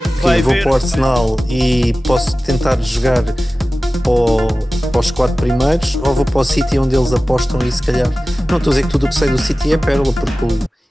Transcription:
<<
  \new Staff \with { instrumentName = "Synth arpeggio sound" } { \clef bass \time 4/4 \key ees \mixolydian \tempo 4 = 135 f16 r16 f16 ees16 f'16 f16 r16 f16 ees16 f'16 f16 r16 f16 ees16 f'16 f16 | r16 f16 ees16 f'16 f16 r16 f16 ees16 f'16 f16 r16 f16 ees16 f'16 f16 r16 | f16 ees16 f'16 f16 r16 f16 ees16 f'16 f16 r16 f16 ees16 f'16 f16 r16 f16 | ees16 f'16 f16 r16 f16 ees16 f'16 f16 r16 f16 ees16 f'16 f16 r16 f16 ees16 |
f16 r16 f'16 ees16 f'16 f16 r16 f'16 ees16 f'16 f16 r16 f'16 ees16 f'16 f16 | r16 f'16 ees16 f'16 f16 r16 f'16 ees16 f'16 f16 r16 f'16 ees16 f'16 f16 r16 | }
  \new Staff \with { instrumentName = "Sub bass" } { \clef bass \time 4/4 \key ees \mixolydian r16 f,,16 f,,16 f,,16 r16 f,,16 f,,16 f,,16 r16 f,,16 f,,16 f,,16 r16 f,,16 f,,16 f,,16 | r16 f,,16 f,,16 f,,16 r16 f,,16 f,,16 f,,16 r16 f,,16 f,,16 f,,16 r16 f,,16 f,,16 f,,16 | r16 f,,16 f,,16 f,,16 r16 f,,16 f,,16 f,,16 r16 f,,16 f,,16 f,,16 r16 f,,16 f,,16 f,,16 | r16 f,,16 f,,16 f,,16 r16 f,,16 f,,16 f,,16 r16 f,,16 f,,16 f,,16 r16 f,,16 f,,16 f,,16 |
r16 f,,16 f,,16 f,,16 r16 f,,16 f,,16 f,,16 r16 f,,16 f,,16 f,,16 r16 f,,16 f,,16 f,,16 | r16 f,,16 f,,16 f,,16 r16 f,,16 f,,16 f,,16 r16 f,,16 f,,16 f,,16 r16 f,,16 f,,16 f,,16 | }
  \new DrumStaff \with { instrumentName = "Drums" } \drummode { \time 4/4 <cymc hh bd>16 hh16 hho16 hh16 <hh bd>16 hh16 hho16 hh16 <hh bd>16 hh16 hho16 hh16 <hh bd>16 hh16 hho16 hh16 | <hh bd>16 hh16 hho16 hh16 <hh bd>16 hh16 hho16 hh16 <hh bd>16 hh16 hho16 hh16 <hh bd>16 hh16 hho16 hh16 | <hh bd>16 hh16 hho16 hh16 <hh bd>16 hh16 hho16 hh16 <hh bd>16 hh16 hho16 hh16 <hh bd>16 hh16 hho16 hh16 | <hh bd>16 hh16 hho16 hh16 <hh bd>16 hh16 <hho bd>16 hh16 <hh bd>16 hh16 hho16 hh16 <hh bd>16 hh16 hho16 hh16 |
<hh bd>16 <hh toml>16 hho16 <hh toml>16 <hh bd sn>16 <hh toml>16 hho16 <hh toml>16 <hh bd>16 <hh toml>16 hho16 <hh toml>16 <hh bd sn>16 <hh toml>16 hho16 <hh toml>16 | <hh bd>16 <hh toml>16 hho16 <hh toml>16 <hh bd sn>16 <hh toml>16 hho16 <hh toml>16 <hh bd>16 <hh sn toml>16 hho16 <hh toml>16 <hh bd sn>16 <hh toml>16 hho16 <hh toml>16 | }
>>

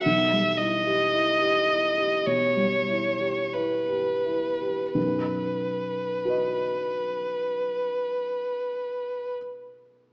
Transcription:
<<
  \new Staff \with { instrumentName = "Violin" } { \time 4/4 \key b \major \tempo 4 = 46 e''8 dis''4. cis''4 b'4 | b'1 | }
  \new Staff \with { instrumentName = "Grand piano" } { \time 4/4 \key b \major << { r1 | r4 <fis' b' dis''>2. | } \\ { b,,16 g16 e'16 g'16 e'16 g'16 e'16 g'16 b,16 g16 e'16 g'16 e'16 g'16 e'16 g'16 | <b,, fis,>1 | } >> }
>>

